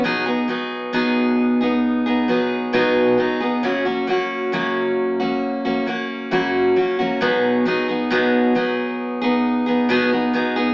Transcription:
X:1
M:4/4
L:1/16
Q:1/4=67
K:B
V:1 name="Steel-string acoustic guitar"
[B,,F,B,DG] [B,DG] [F,B,DG]2 [B,,F,B,DG]3 [B,DG]2 [B,DG] [F,B,DG]2 [B,,F,B,DG]2 [F,B,DG] [B,DG] | [F,,C,F,A,CF] [F,A,CF] [F,A,CF]2 [F,,C,F,A,CF]3 [F,A,CF]2 [F,A,CF] [F,A,CF]2 [F,,C,F,A,CF]2 [F,A,CF] [F,A,CF] | [B,,F,B,DG]2 [F,B,DG] [B,DG] [B,,F,B,DG]2 [F,B,DG]3 [B,DG]2 [B,DG] [B,,F,B,DG] [B,DG] [F,B,DG] [B,DG] |]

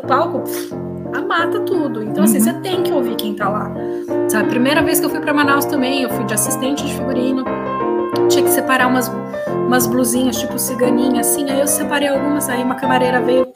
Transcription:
X:1
M:4/4
L:1/8
Q:"Swing" 1/4=178
K:Bb
V:1 name="Upright piano"
z8 | z8 | z8 | z6 [EGB] c |
[DFB] f [Bdf] d [Acf] e [ceg] [Acf]- | [Acf] [FAd]2 c [Ace] c [EFB] c | [DFB] f [Bdf] d [Bc=e]3 d | [FAc]4- [FAc] d B c |
[DFB] f [Bdf] d [=Bdf] e [Bdf] g | [Bc=e] b [egb] g [_efa] g [EFA] c |]
V:2 name="Upright piano" clef=bass
[B,,,B,,]2 [B,DF]2 [F,,,F,,]2 [B,DF]2 | [B,,D]2 [C,E]2 [D,F]2 [C,E]2 | [B,,,B,,]2 [B,DF]2 [F,,,F,,]2 [B,DF]2 | [B,,D]2 [C,E]2 [D,F]2 C,2 |
[B,,,B,,]2 [B,DF]2 [C,,C,]2 [A,CE]2 | [F,,,F,,]2 [A,CE]2 [C,,C,]2 [A,C]2 | [B,,,B,,]2 [B,D]2 [C,,C,]2 [G,B,C]2 | [F,,,F,,]2 [E,,,E,,]2 [D,,,D,,]2 C,,2 |
[D,,D,]2 [F,B,D]2 [G,,,G,,]2 [G,=B,D]2 | [C,,C,]2 [G,B,C]2 [F,,,F,,]2 [F,C]2 |]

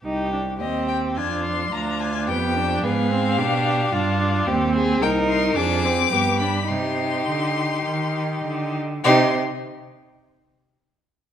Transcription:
X:1
M:4/4
L:1/8
Q:1/4=106
K:Cm
V:1 name="Violin"
z2 e g a c' b a | g2 f6 | z2 g c' d'3 =b | c'6- c' z |
c' z6 z |]
V:2 name="Violin"
G2 G2 F2 F2 | G2 A2 G2 F2 | G A B2 A2 G2 | G6- G z |
G z6 z |]
V:3 name="Viola"
E D C2 D2 D2 | =B, D B, C D2 D2 | C2 E2 D C =B, D | E6- E z |
E z6 z |]
V:4 name="Cello" clef=bass
C,,2 E,,2 F,,2 D,,2 | F,,2 A,,2 =B,,2 G,,2 | E,,2 C,,2 F,,2 G,,2 | C,2 D,2 E,2 D,2 |
C, z6 z |]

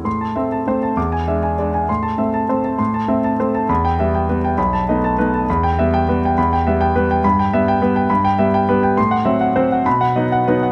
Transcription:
X:1
M:3/4
L:1/8
Q:1/4=201
K:Am
V:1 name="Grand piano"
c' a e a c a | d' ^g e g d g | c' a e a c a | c' a e a c a |
b g e g B g | b a ^d a B a | b g e g B g | b g e g B g |
[K:Em] b g e g B g | b g e g B g | c' f e f c f | b f ^d f B f |]
V:2 name="Grand piano"
A,,2 [A,C]2 [A,C]2 | E,,2 [^G,D]2 [G,D]2 | A,,2 [A,C]2 [A,C]2 | A,,2 [A,C]2 [A,C]2 |
E,,2 [G,B,]2 [G,B,]2 | B,,,2 [A,B,^D]2 [A,B,D]2 | E,,2 [G,B,]2 [G,B,]2 | E,,2 [G,B,]2 [G,B,]2 |
[K:Em] G,,2 [G,B,]2 [G,B,]2 | G,,2 [G,B,]2 [G,B,]2 | A,,2 [F,C]2 [F,C]2 | B,,2 [F,B,^D]2 [F,B,D]2 |]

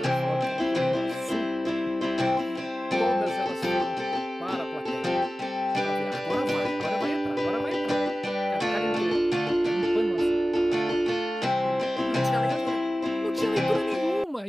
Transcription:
X:1
M:4/4
L:1/16
Q:1/4=84
K:C
V:1 name="Steel-string acoustic guitar"
[C,E,G,CEc]2 [G,CEc] [G,CEc] [C,E,G,CEc] [G,CEc] [G,CEc] [G,CEc]2 [G,CEc]2 [G,CEc] [C,E,G,CEc] [G,CEc] [G,CEc]2 | [F,G,CGA]2 [G,CGA] [CGA] [F,G,CGA] [CGA] [G,CGA] [CGA]2 [CGA]2 [CGA] [F,G,CGA] [CGA] [G,CGA]2 | [G,DGB]2 [G,DGB] [DGB] [G,DGB] [DGB] [G,DGB] [DGB]2 [DGB]2 [DGB] [G,DGB] [DGB] [G,DGB]2 | [D,A,DFA]2 [A,DFA] [DFA] [D,A,DFA] [DFA] [A,DFA] [DFA]2 [DFA]2 [DFA] [D,A,DFA] [DFA] [A,DFA]2 |
[C,E,G,CEc]2 [G,CEc] [G,CEc] [C,E,G,CEc]2 [G,CEc] [G,CEc]2 [G,CEc]2 [G,CEc] [C,E,G,CEc] [G,CEc] [G,CEc]2 |]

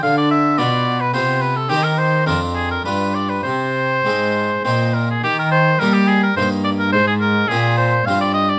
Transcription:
X:1
M:3/4
L:1/16
Q:1/4=106
K:Cm
V:1 name="Oboe"
f d =e2 d3 =B c2 B =A | G B c2 B2 A B =B2 d B | c8 c2 B A | [K:Eb] G B c2 B G A B c2 d B |
c A B2 A2 c2 f d e d |]
V:2 name="Harpsichord"
D,4 [=B,,=B,F]4 [C,B,F]4 | [E,CEG]4 [F,,CDF]4 [G,,DF]4 | C,4 [A,,CE]4 [B,,CE]4 | [K:Eb] E,4 [G,B,E]4 [G,,B,E]4 |
A,,4 [B,,CF]4 [G,,CF]4 |]
V:3 name="Cello" clef=bass
D,4 =B,,4 C,4 | E,4 F,,4 G,,4 | C,4 A,,4 B,,4 | [K:Eb] E,4 G,4 G,,4 |
A,,4 B,,4 G,,4 |]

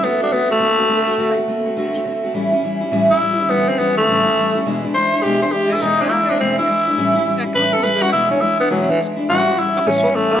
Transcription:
X:1
M:4/4
L:1/8
Q:"Swing" 1/4=208
K:Amix
V:1 name="Tenor saxophone"
B, D B, A,4- A,- | A, z6 z | z4 z E3 | B, =C B, A,4- A, |
z2 =c2 G c G E | ^D =D E D =C E3- | E3 z B A B F | E C E B, F, E, z2 |
F2 E2 C2 A,2 |]
V:2 name="Steel-string acoustic guitar"
[D,A,=CF] [A,CF] [D,A,CF] [A,CF] [D,A,C] [A,CF] [D,A,CF] [A,CF] | [D,A,=CF] [A,CF] [D,A,CF] [A,CF] [D,A,CF] [A,CF] [D,A,CF] [A,CF] | [A,,E,G,CE] [G,CE] [E,G,CE] [G,CE] [A,,E,G,CE] [CE] [E,G,CE] [G,CE] | [A,,E,G,CE] [G,CE] [E,G,CE] [G,CE] [A,,E,G,CE] [G,CE] [E,G,CE] [G,CE] |
[E,,B,,E,^G,DE] [E,G,DE] [E,G,DE] [E,G,DE] [E,,B,,E,G,DE] [E,G,DE] [E,G,DE] [E,G,DE] | [E,,B,,E,^G,DE] [E,G,DE] [E,G,DE] [E,G,DE] [E,,B,,E,G,DE] [E,G,DE] [E,G,DE] [E,G,DE] | [A,,E,G,CE] [G,CE] [E,G,CE] [G,CE] [A,,E,G,CE] [G,CE] [E,G,CE] [G,CE] | [E,,B,,E,^G,DE] [E,G,DE] [E,G,DE] [E,G,DE] [E,,B,,E,G,DE] [E,G,DE] [E,G,DE] [E,G,DE] |
[A,,E,G,CE] [G,CE] [E,G,CE] [G,CE] [A,,E,G,CE] [G,CE] [E,G,CE] [G,CE] |]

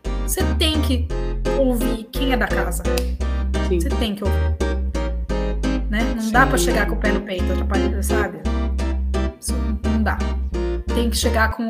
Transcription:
X:1
M:3/4
L:1/16
Q:"Swing" 1/4=172
K:Cm
V:1 name="Steel-string acoustic guitar"
[C,G,B,EG]2 z2 [C,G,B,EG] z3 [C,G,B,EG] z3 | [K:Fm] [F,CEA]2 z2 [F,CEA] z3 [F,CEA] z3 | [=D,F,=B,=DG]2 z2 [D,F,B,DG] z3 [D,F,B,DG] z3 | [C,G,B,EG]2 z2 [C,G,B,EG] z3 [C,G,B,EG] z3 |
[E,B,DGB]2 z2 [E,B,DGB] z3 [E,B,DGB] z3 | [E,G,CEA]2 z2 [E,G,CEA] z3 [E,G,CEA] z3 | [E,_G,CEA]2 z2 [E,G,CEA] z3 [E,G,CEA] z3 | [D,A,CFA]2 z2 [D,A,CFA] z3 [D,A,CFA] z3 |
[C,G,B,=EG]2 z2 [C,G,B,EG] z3 [C,G,B,EG] z3 | [K:Cm] [C,G,B,EG]2 z2 [C,G,B,EG] z3 [C,G,B,EG] z3 | [F,A,DFB]2 z2 [F,A,DFB] z3 [F,A,DFB] z3 |]
V:2 name="Analog synth bass" clef=bass
G,,,4 D,,4 E,,4 | [K:Fm] F,,,12 | G,,,4 =A,,,4 =B,,,4 | C,,12 |
E,,4 C,,4 B,,,4 | A,,,12 | A,,,12 | D,,12 |
C,,12 | [K:Cm] C,,4 D,,4 C,,4 | B,,,4 C,,4 D,,4 |]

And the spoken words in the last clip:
você tem que ouvir quem é da casa. Sim. Você tem que ouvir. Né? Não Sim. dá para chegar com o pé no peito, atrapalhar, sabe? Isso não dá tem que chegar com